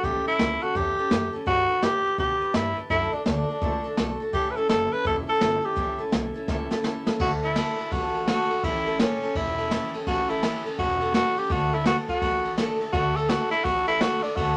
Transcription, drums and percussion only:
0.03 kick, open hi-hat
0.39 snare, open hi-hat
0.75 kick, open hi-hat
1.11 snare
1.47 kick, open hi-hat
1.82 snare
2.18 kick, open hi-hat
2.54 snare, open hi-hat
2.90 kick, open hi-hat
3.26 snare
3.62 kick, open hi-hat
3.97 snare
4.33 kick, open hi-hat
4.69 snare
5.05 kick, open hi-hat
5.41 snare
5.77 kick, open hi-hat
6.12 snare
6.48 kick, snare
6.71 snare
6.84 snare
7.07 snare
7.20 kick, crash
7.43 ride
7.56 snare, ride
7.78 ride
7.92 kick, ride
8.15 ride
8.27 snare, ride
8.50 ride
8.63 kick, ride
8.86 ride
8.99 snare, ride
9.22 ride
9.35 kick, ride
9.58 ride
9.71 snare, ride
9.94 ride
10.07 kick, ride
10.30 ride
10.43 snare, ride
10.66 ride
10.79 kick, ride
11.01 ride
11.14 snare, ride
11.37 ride
11.50 kick, ride
11.73 ride
11.86 snare, ride
12.09 kick, ride
12.22 kick, ride
12.44 ride
12.58 snare, ride
12.80 ride
12.93 kick, ride
13.16 ride
13.29 snare, ride
13.52 ride
13.65 kick, ride
13.87 ride
14.01 snare, ride
14.23 ride
14.37 kick, ride

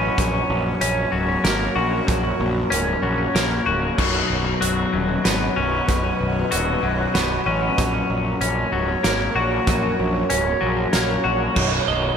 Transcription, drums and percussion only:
0.18 kick, closed hi-hat
0.81 closed hi-hat
1.45 snare, closed hi-hat
2.08 kick, closed hi-hat
2.72 closed hi-hat
3.36 snare, closed hi-hat
3.98 kick, crash
4.62 closed hi-hat
5.25 snare, closed hi-hat
5.89 kick, closed hi-hat
6.52 closed hi-hat
7.15 snare, closed hi-hat
7.78 kick, closed hi-hat
8.41 closed hi-hat
9.04 snare, closed hi-hat
9.67 kick, closed hi-hat
10.30 closed hi-hat
10.93 snare, closed hi-hat
11.56 kick, crash

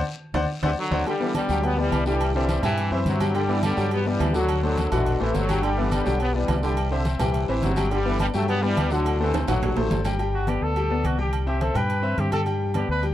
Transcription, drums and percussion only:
0.34 high conga, high timbale, long guiro
0.63 high conga, high timbale
0.92 high conga, high timbale, long guiro
1.06 high conga, low agogo, long guiro
1.21 high conga
1.35 high conga, low agogo, short guiro
1.49 high conga, short guiro
1.63 high conga, low agogo, long guiro
1.78 high conga
1.92 high conga, low agogo, short guiro
2.06 short guiro
2.20 high conga, low agogo, long guiro
2.35 high conga
2.49 high conga, low agogo, short guiro
2.63 low conga, low agogo, short guiro
2.77 high conga, low agogo, long guiro
2.92 high conga
3.06 high conga, low agogo, short guiro
3.20 high conga, low agogo, short guiro
3.34 high conga, low agogo, long guiro
3.49 high conga
3.63 high conga, low agogo, short guiro
3.77 high conga, short guiro
3.91 low agogo, long guiro
4.06 high conga
4.20 high conga, low timbale, low agogo, short guiro
4.34 high conga, short guiro
4.49 high conga, low agogo, long guiro
4.63 high conga
4.77 high conga, low agogo, short guiro
4.92 low conga, low agogo, short guiro
5.06 high conga, low conga, low agogo, long guiro
5.21 high conga
5.34 high conga, low timbale, low agogo, short guiro
5.49 high conga, low agogo, short guiro
5.63 high conga, low agogo, long guiro
5.78 high conga
5.92 high conga, low agogo, short guiro
6.06 high conga, short guiro
6.20 high conga, low agogo, long guiro
6.35 high conga
6.48 high conga, low timbale, low agogo, short guiro
6.63 short guiro
6.77 high conga, low agogo, long guiro
6.92 high conga
7.05 high conga, low agogo, short guiro
7.19 low conga, low agogo, short guiro
7.34 high conga, low agogo, long guiro
7.49 high conga
7.62 high conga, low timbale, low agogo, short guiro
7.76 high conga, low agogo, short guiro
7.91 low agogo, long guiro
8.05 high conga
8.20 high conga, low agogo, short guiro
8.34 high conga, short guiro
8.48 high conga, low agogo, long guiro
8.63 high conga
8.76 high conga, low agogo, short guiro
8.91 short guiro
9.05 low agogo, long guiro
9.20 high conga
9.33 high conga, high timbale, low agogo, short guiro
9.48 low conga, high timbale, low agogo, short guiro
9.62 high conga, low conga, low timbale, low agogo, long guiro
9.77 high conga, low timbale
9.90 high conga, low timbale, low agogo, short guiro
10.05 high conga, low timbale, low agogo, short guiro
10.19 high conga, low agogo
10.33 high conga
10.47 high conga, low agogo
10.62 high conga
10.76 high conga, low agogo
10.90 high conga
11.04 high conga, low agogo
11.18 high conga
11.33 high conga, low agogo
11.47 high conga
11.61 high conga, low agogo
11.75 low conga, low agogo
11.90 high conga, low agogo
12.04 high conga
12.18 high conga, low agogo
12.32 high conga, low agogo
12.46 high conga, low agogo
12.61 high conga
12.74 high conga, low agogo
12.89 high conga
13.03 high conga, low agogo

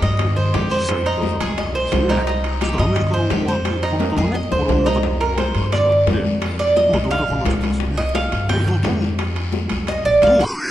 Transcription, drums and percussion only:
0.02 high conga, high timbale, short guiro
0.19 high bongo, high conga, low conga, high timbale, long guiro
0.37 high conga, low conga
0.54 high bongo, low bongo, high conga, high timbale, low timbale, short guiro
0.71 high conga, short guiro
0.88 high bongo, high conga, high timbale, long guiro
1.06 high bongo, high conga, high timbale
1.23 high bongo, high conga, low timbale, short guiro
1.41 high bongo, high conga, high timbale, short guiro
1.58 high bongo, high conga, high timbale, long guiro
1.75 high conga
1.92 high bongo, low bongo, high conga, high timbale, low timbale, short guiro
2.09 high bongo, high conga, high timbale, short guiro
2.27 high bongo, high conga, long guiro
2.44 high conga, high timbale
2.61 high bongo, high conga, high timbale, low timbale, short guiro
2.78 high conga, high timbale, short guiro
2.96 high bongo, high conga, low conga, high timbale, long guiro
3.14 high conga, low conga
3.30 high bongo, low bongo, high conga, high timbale, low timbale, short guiro
3.48 high conga, short guiro
3.65 high bongo, high conga, high timbale, long guiro
3.82 high bongo, high conga, high timbale
4.00 high bongo, high conga, high timbale, short guiro
4.17 high conga, high timbale, short guiro
4.34 high bongo, high conga, long guiro
4.52 low bongo, high conga
4.69 low bongo, high conga, low timbale, short guiro
4.86 low bongo, high conga, low timbale, short guiro
5.03 high bongo, high conga, long guiro
5.21 high conga, high timbale
5.38 high bongo, high conga, high timbale, low timbale, short guiro
5.55 high conga, high timbale, short guiro
5.72 high bongo, high conga, low conga, high timbale
5.90 high conga, low conga
6.07 high bongo, low bongo, high conga, high timbale, low timbale, short guiro
6.24 high conga, short guiro
6.42 high bongo, high conga, high timbale, long guiro
6.59 high bongo, high conga, high timbale
6.76 high bongo, high conga, low timbale, short guiro
6.93 high bongo, high conga, high timbale, short guiro
7.11 high bongo, high conga, high timbale, long guiro
7.28 high conga
7.45 high bongo, low bongo, high conga, high timbale, low timbale, short guiro
7.63 high bongo, high conga, high timbale, short guiro
7.80 high bongo, long guiro
7.98 high conga, high timbale
8.15 high bongo, high conga, high timbale, low timbale, short guiro
8.32 high conga, high timbale, short guiro
8.49 high bongo, high conga, low conga, high timbale, long guiro
8.66 high conga, low conga
8.83 high bongo, low bongo, high conga, high timbale, low timbale, short guiro
9.01 high conga, short guiro
9.18 high bongo, high conga, high timbale, long guiro
9.36 high bongo, high timbale
9.52 high bongo, high conga, low timbale, short guiro
9.69 high bongo, high conga, high timbale, short guiro
9.87 high bongo, high conga, high timbale
10.05 high conga
10.22 high bongo, low bongo, high conga, high timbale, low timbale, short guiro
10.39 high bongo, high conga, high timbale, short guiro

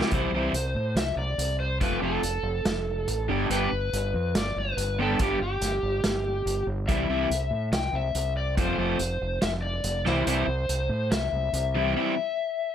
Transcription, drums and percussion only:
0.01 snare
0.11 kick, closed hi-hat
0.54 closed hi-hat
0.97 snare, closed hi-hat
1.39 closed hi-hat
1.81 kick, closed hi-hat
2.23 closed hi-hat
2.65 snare, closed hi-hat
3.08 closed hi-hat
3.51 closed hi-hat
3.93 closed hi-hat
4.35 snare, closed hi-hat
4.78 closed hi-hat
5.19 kick, closed hi-hat
5.62 snare, closed hi-hat
6.04 snare, closed hi-hat
6.47 closed hi-hat
6.89 kick, closed hi-hat
7.31 closed hi-hat
7.73 snare, closed hi-hat
8.15 closed hi-hat
8.58 kick, closed hi-hat
8.99 closed hi-hat
9.42 snare, closed hi-hat
9.84 closed hi-hat
10.05 snare
10.27 closed hi-hat
10.69 closed hi-hat
11.12 snare, closed hi-hat
11.54 closed hi-hat

